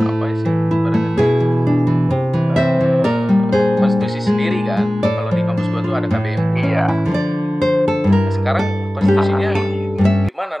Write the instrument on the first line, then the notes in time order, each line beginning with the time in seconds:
nylon-string guitar
Already playing: A2 E4 A4 C5
0.00 A3
0.46 E3
0.71 E4
0.94 A3
1.18 B2 E4 G#4
1.40 E3
1.67 D4
1.87 E3
2.10 C3
2.33 E3
2.56 C4 C5 E5
2.80 E3
3.04 A#2 A#4 D5
3.29 G3
3.52 D4 G#4 C5
3.77 G3
4.01 A#2
4.26 G#3
4.51 D4
4.77 G#3
5.03 A2 A4 D5
5.31 F3
5.57 D4
5.84 F4
6.11 A2
6.37 E3
6.63 C#4
6.88 E4
7.06 D3 F3
7.11 D4 D5
7.62 C5
7.88 A4
8.04 G2 G3
8.09 E4 A#4
8.59 A4
9.01 G2 A3
9.06 C#4 G4
9.55 A4
9.98 G2 A3
10.04 C#4 E5